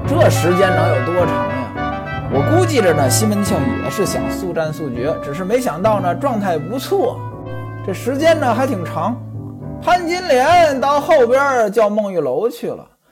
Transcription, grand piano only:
X:1
M:4/4
L:1/16
Q:1/4=103
K:D
V:1 name="Grand piano" clef=bass
[A,,,A,,D,F,A,F]2 z2 [A,,,A,,D,F,A,F]2 z2 [G,,,G,,D,G,B,G]2 z2 [D,,D,G,B,G]2 z/2 F,,,/2 G,,,/2 ^G,,,/2 | [A,,,A,,D,F,A,F]2 z2 [A,,,A,,D,F,A,F]2 z2 [F,,C,F,^A,E]2 z2 [C,,C,F,A,E]2 z2 | [K:Bm] [B,,,B,,C,F,B,D]2 [F,,,F,,D,F,B,D]6 [B,,,B,,F,B,CD]8 | [A,,,A,,D,A,=CF]2 [A,,,A,,D,A,CF]6 [A,,,A,,D,A,CF]8 |
[G,,,G,,D,G,B,G]2 [D,,D,G,B,G]6 [G,,,G,,D,G,B,G]8 |]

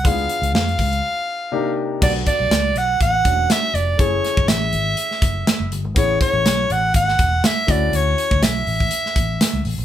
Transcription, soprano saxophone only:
X:1
M:4/4
L:1/8
Q:"Swing 16ths" 1/4=122
K:Bdor
V:1 name="Soprano saxophone"
^e2 e4- e z | d d2 f f2 e d | c2 e4- e z | c c2 f f2 e d |
c2 e4- e z |]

